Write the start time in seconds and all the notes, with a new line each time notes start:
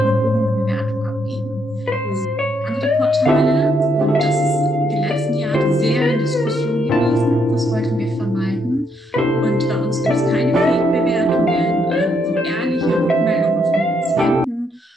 Already playing: A2 G3 C#4 C5 C#5
1.88 B4
1.92 C5
2.39 C#5
2.83 D#5
3.26 D3 C4 E4 F4 G4 A4 F5
3.30 E5
3.99 D3 C4 D4 F4 G4 G#4
4.08 A4
4.15 E5
4.20 F5
5.11 D5
5.53 D3 C4 E4 F4 G4 C5
6.02 C5
6.47 A#4
6.89 A#2 C4 D4 E4 F4 A5
8.18 A4
9.14 C3 A#3 D4 E4 G4 B4
9.18 A4 C5
10.06 C3 A#3 D4 E4 G4 E5
10.10 A4 D5
10.54 F3 C4 D4 E4 G4 A4 E5
11.27 E3 F3 C4 D4 G4 C5
11.47 F5
11.91 D5
12.37 C5
12.81 E3 F3 C4 D4 G4 B4
12.90 C5
13.10 E5
13.74 F5
14.05 E5
14.17 C3 A#3 D4 E4 G4 A4 G5